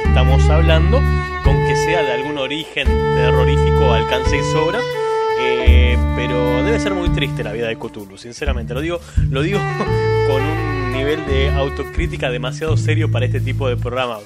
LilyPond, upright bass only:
\new Staff \with { instrumentName = "Upright bass" } { \clef bass \time 4/4 \tempo 4 = 86 d,2 d8 r4. | d,2 d8 r4. | d,2 d8 r4. | d,8 r8 d4 a,,2 |
d,8 r8 d4 a,,2 | }